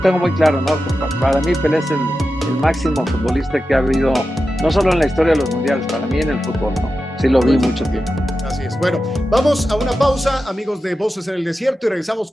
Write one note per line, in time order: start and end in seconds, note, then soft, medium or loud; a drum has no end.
0.00 0.89 D3 medium
0.00 3.25 D3 medium
0.00 1.11 F#3 medium
0.00 3.25 C#5 medium
0.00 3.25 B5 medium
0.00 1.29 C#6 medium
0.00 0.46 E6 medium
0.00 0.67 F#6 medium
0.24 0.87 F#2 loud
0.24 1.10 B3 medium
0.46 0.88 C#4 loud
0.46 1.00 E6 medium
0.46 cross-stick loud
0.46 closed hi-hat medium
0.68 1.77 D4 medium
0.68 1.11 F#6 medium
0.68 snare loud
0.68 closed hi-hat medium
0.89 1.13 B1 loud
0.89 1.98 C#4 medium
0.89 kick loud
0.89 closed hi-hat medium
1.00 2.14 E6 medium
1.11 1.21 B2 loud
1.11 1.96 B3 medium
1.11 1.54 F#6 medium
1.11 closed hi-hat medium
1.22 1.67 B1 loud
1.22 kick medium
1.33 1.75 F#3 medium
1.33 cross-stick medium
1.33 closed hi-hat medium
1.44 closed hi-hat medium
1.54 2.63 D3 medium
1.54 2.60 F#6 loud
1.54 closed hi-hat medium
1.65 2.17 D3 loud
1.76 2.85 F#3 medium
1.76 3.12 B5 medium
1.87 closed hi-hat medium
1.98 2.84 B3 medium
2.20 2.43 B1 loud
2.20 2.62 C#4 loud
2.20 3.46 C#6 medium
2.20 kick loud
2.20 closed hi-hat medium
2.41 2.62 B2 loud
2.41 3.28 D4 medium
2.41 snare loud
2.41 closed hi-hat medium
2.63 2.97 B1 loud
2.63 3.28 C#4 medium
2.63 kick loud
2.74 closed hi-hat medium
2.85 3.28 B3 loud
2.85 3.99 E6 medium
2.96 3.06 F#3 loud
2.96 closed hi-hat medium
3.07 3.28 D2 loud
3.07 3.28 F#3 medium
3.07 4.13 F#6 medium
3.07 kick loud
3.07 cross-stick loud
3.07 snare medium
3.28 3.49 F#1 loud
3.28 4.37 F#2 medium
3.28 9.98 C#4 medium
3.28 9.98 A4 medium
3.28 9.98 F#5 medium
3.28 4.15 F#5 medium
3.28 kick loud
3.28 closed hi-hat medium
3.50 4.59 C#3 medium
3.50 5.41 C#5 medium
3.72 4.14 F#1 loud
3.72 4.58 F#3 medium
3.93 4.37 A3 loud
3.93 4.47 E5 medium
3.93 closed hi-hat medium
4.15 5.24 C#4 medium
4.15 4.59 F#5 medium
4.15 snare loud
4.15 closed hi-hat medium
4.37 4.68 F#1 loud
4.37 5.46 A3 medium
4.37 kick medium
4.37 closed hi-hat medium
4.47 6.20 E5 medium
4.59 5.45 F#3 loud
4.59 5.02 F#5 medium
4.59 closed hi-hat medium
4.70 5.15 F#1 loud
4.70 kick medium
4.80 5.23 C#3 medium
4.80 closed hi-hat medium
4.91 closed hi-hat medium
5.02 6.11 F#2 medium
5.02 6.63 F#5 loud
5.02 closed hi-hat medium
5.13 5.44 C#2 loud
5.24 6.33 C#3 medium
5.24 7.29 B4 medium
5.35 closed hi-hat medium
5.40 closed hi-hat medium
5.46 6.32 F#3 medium
5.46 closed hi-hat medium
5.51 closed hi-hat medium
5.68 6.09 A3 medium
5.68 6.11 C#5 medium
5.68 cross-stick medium
5.68 closed hi-hat medium
5.89 6.98 C#4 medium
5.89 snare loud
5.89 closed hi-hat medium
6.11 6.32 F#1 loud
6.11 7.20 A3 medium
6.11 6.98 C#5 medium
6.11 kick medium
6.22 closed hi-hat medium
6.33 7.19 F#3 loud
6.33 7.41 E5 medium
6.44 closed hi-hat medium
6.55 6.75 F#1 loud
6.55 6.97 C#3 medium
6.55 cross-stick medium
6.76 6.97 F#1 loud
6.76 7.85 F#2 medium
6.76 7.62 F#5 medium
6.76 kick loud
6.76 closed hi-hat medium
6.98 8.07 C#3 medium
6.98 8.90 C#5 medium
7.20 7.82 C#2 loud
7.20 8.06 F#3 medium
7.41 7.84 A3 loud
7.41 7.95 E5 medium
7.41 cross-stick medium
7.41 closed hi-hat medium
7.63 8.72 C#4 medium
7.63 8.07 F#5 medium
7.63 snare loud
7.63 closed hi-hat medium
7.85 8.08 F#1 loud
7.85 8.94 A3 medium
7.85 kick loud
7.85 closed hi-hat medium
7.95 9.68 E5 medium
8.07 8.17 F#2 loud
8.07 8.93 F#3 loud
8.07 8.50 F#5 medium
8.07 closed hi-hat medium
8.18 8.63 F#1 loud
8.18 kick medium
8.28 8.71 C#3 medium
8.28 cross-stick medium
8.28 closed hi-hat medium
8.39 closed hi-hat medium
8.50 9.59 F#2 loud
8.50 8.70 F#5 medium
8.50 closed hi-hat medium
8.61 9.13 A2 loud
8.72 9.81 C#3 medium
8.72 9.13 B4 medium
8.83 closed hi-hat medium
8.94 9.79 F#3 medium
9.15 9.39 F#1 loud
9.15 9.57 A3 loud
9.15 9.77 C#5 medium
9.15 kick loud
9.15 closed hi-hat medium
9.37 9.58 F#2 loud
9.37 10.01 C#4 medium
9.37 snare loud
9.37 closed hi-hat medium
9.59 9.93 F#1 loud
9.59 10.01 A3 medium
9.59 kick medium
9.70 closed hi-hat medium
9.80 10.01 F#3 medium
9.80 10.00 E5 medium
9.80 snare medium
9.92 10.02 C#3 loud
9.92 snare medium
9.92 closed hi-hat medium
10.02 10.43 F#1 loud
10.02 10.23 C#3 medium
10.02 10.23 F#3 medium
10.02 10.23 A3 medium
10.02 10.23 C#4 medium
10.02 10.23 A4 medium
10.02 10.23 F#5 medium
10.02 kick loud
10.02 crash medium